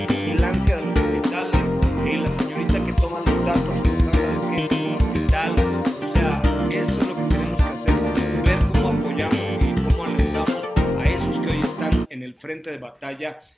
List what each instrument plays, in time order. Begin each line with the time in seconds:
Already playing: string section F3 G3 A#3 G4, analog polysynth D4 F4 A4 A#4
0.09 slap bass G2, muted clean electric guitar stroke, snare, clap, tambourine
0.25 clean electric guitar F3 A#3 D4 A4
0.38 clean electric guitar F3 A#3 D4 A#4, kick, closed hi-hat, tambourine
0.53 slap bass C2, muted clean electric guitar stroke, closed hi-hat
0.67 muted clean electric guitar stroke, kick, closed hi-hat, tambourine
0.82 clean electric guitar F3 A#3 D4 A#4
0.96 slap bass D2, analog polysynth D4 F4 A4 A#4, kick, closed hi-hat, tambourine
1.11 muted clean electric guitar stroke, closed hi-hat
1.24 muted clean electric guitar stroke, snare, clap, tambourine
1.40 muted clean electric guitar stroke
1.53 slap bass F1, string section D#3 G3 F4, clean electric guitar F3 A#3 D#4 A4, analog polysynth C4 D#4 G4 A#4, kick, open hi-hat, tambourine
1.69 muted clean electric guitar stroke, closed hi-hat
1.82 slap bass F1, muted clean electric guitar stroke, kick, closed hi-hat
1.97 clean electric guitar F3 A#3 D#4 G4, closed hi-hat
2.11 clean electric guitar F3 A#3 D#4 G4, closed hi-hat
2.26 slap bass F1, closed hi-hat
2.40 muted clean electric guitar stroke, snare, clap, tambourine
2.55 clean electric guitar F3 A#3 D#4 G4
2.69 slap bass A#1, clean electric guitar F3 A#3 D#4 A4, kick, closed hi-hat, tambourine
2.84 muted clean electric guitar stroke, closed hi-hat
2.97 muted clean electric guitar stroke, kick, closed hi-hat, tambourine
3.13 muted clean electric guitar stroke, closed hi-hat
3.26 slap bass A#1, clean electric guitar F3 A#3 D#4 A4, analog polysynth C4 D#4 G4 A#4, kick, closed hi-hat, tambourine
3.42 muted clean electric guitar stroke, closed hi-hat
3.55 slap bass F1, muted clean electric guitar stroke, snare, clap, tambourine
3.70 clean electric guitar F3 A#3 D#4 G4
3.84 slap bass E2, kick, open hi-hat, tambourine
3.99 muted clean electric guitar stroke, kick, closed hi-hat
4.13 slap bass D#2, string section G3 D5, analog polysynth D4 F4 G4 A#4, muted clean electric guitar stroke, kick, closed hi-hat, tambourine
4.28 clean electric guitar F3 A#3 D4 G4
4.41 clean electric guitar F3 A#3 D4 G4, closed hi-hat
4.57 slap bass D#3, muted clean electric guitar stroke, closed hi-hat
4.70 slap bass D#3, muted clean electric guitar stroke, snare, clap, tambourine
4.86 clean electric guitar F3 A#3 D4 G4, closed hi-hat
4.99 clean electric guitar F3 A#3 D4 A4, kick, closed hi-hat, tambourine
5.15 slap bass D#2, muted clean electric guitar stroke, closed hi-hat
5.28 muted clean electric guitar stroke, kick, closed hi-hat, tambourine
5.43 clean electric guitar F3 A#3 D4 A4, closed hi-hat
5.57 slap bass F2, analog polysynth D4 F4 G4 A#4, kick, closed hi-hat, tambourine
5.73 muted clean electric guitar stroke, closed hi-hat
5.86 muted clean electric guitar stroke, snare, clap, tambourine
6.01 analog polysynth D4 G4, muted clean electric guitar stroke, closed hi-hat
6.15 slap bass C#2, clean electric guitar F3 A#3 D4 A4, analog polysynth F4 A#4, kick, open hi-hat, tambourine
6.30 analog polysynth A4 D5, muted clean electric guitar stroke, closed hi-hat
6.44 slap bass C2, string section A#3 F4, analog polysynth D4 D#4 F4 A#4, muted clean electric guitar stroke, kick, closed hi-hat
6.59 clean electric guitar D#3 A#3 D4 F4
6.73 clean electric guitar D#3 A#3 D4 F4, closed hi-hat, tambourine
6.88 slap bass C2, muted clean electric guitar stroke, closed hi-hat
7.01 muted clean electric guitar stroke, snare, clap, tambourine
7.17 clean electric guitar D#3 A#3 D4 F4, closed hi-hat
7.30 slap bass A#1, clean electric guitar D#3 A#3 D4 G4, kick, open hi-hat, tambourine
7.46 muted clean electric guitar stroke, closed hi-hat
7.59 horn section D#3 D4 G4, muted clean electric guitar stroke, kick, closed hi-hat, tambourine
7.75 muted clean electric guitar stroke, closed hi-hat
7.88 slap bass D2, clean electric guitar D#3 A#3 D4 G4, analog polysynth D4 D#4 F4 A#4, kick, closed hi-hat, tambourine
8.03 horn section D#3 D4 G4, clean electric guitar D#3 A#3 D4 F4, closed hi-hat
8.16 slap bass D2, snare, clap, tambourine
8.32 clean electric guitar D#3 A#3 D4 F4, closed hi-hat
8.45 slap bass G#1, horn section D#3 D4 G4, kick, open hi-hat, tambourine
8.61 muted clean electric guitar stroke, kick, closed hi-hat
8.74 slap bass G1, string section F3 A#3 G4 A4, analog polysynth A#3 D4 F4 A4, muted clean electric guitar stroke, kick, closed hi-hat, tambourine
8.90 clean electric guitar F3 A#3 D4 A4
9.03 clean electric guitar F3 A#3 D4 A4, closed hi-hat
9.19 slap bass G2, closed hi-hat
9.32 slap bass G2, muted clean electric guitar stroke, snare, clap, tambourine
9.48 clean electric guitar F3 A#3 D4 A4, closed hi-hat
9.61 clean electric guitar F3 A#3 D4 A#4, kick, closed hi-hat, tambourine
9.76 slap bass C2, muted clean electric guitar stroke, closed hi-hat
9.90 muted clean electric guitar stroke, kick, closed hi-hat, tambourine
10.05 clean electric guitar F3 A#3 D4 A#4, closed hi-hat
10.19 slap bass D2, kick, closed hi-hat, tambourine
10.34 analog polysynth A4 D5, muted clean electric guitar stroke, closed hi-hat
10.47 analog polysynth C5 F5, muted clean electric guitar stroke, snare, clap, tambourine
10.63 analog polysynth A4 D5, muted clean electric guitar stroke, closed hi-hat
10.76 slap bass F1, string section D#3 G3 F4, clean electric guitar F3 A#3 D#4 A4, analog polysynth C4 D#4 G4 A#4, kick, open hi-hat, tambourine
10.91 muted clean electric guitar stroke, closed hi-hat
11.05 slap bass F1, muted clean electric guitar stroke, kick, closed hi-hat, tambourine
11.20 clean electric guitar F3 A#3 D#4 G4
11.34 clean electric guitar F3 A#3 D#4 G4, closed hi-hat
11.49 slap bass F1, closed hi-hat
11.63 muted clean electric guitar stroke, snare, clap, tambourine
11.78 clean electric guitar F3 A#3 D#4 G4
11.92 slap bass A#1, clean electric guitar F3 A#3 D#4 A4, kick, closed hi-hat, tambourine